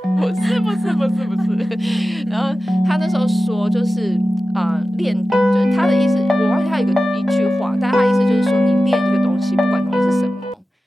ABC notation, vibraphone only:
X:1
M:4/4
L:1/8
Q:"Swing 16ths" 1/4=91
K:Glyd
V:1 name="Vibraphone" clef=bass
F, A,4- A, z2 | F, A,4- A, z2 | G, B,4- B, z2 | G, B,4- B, z2 |]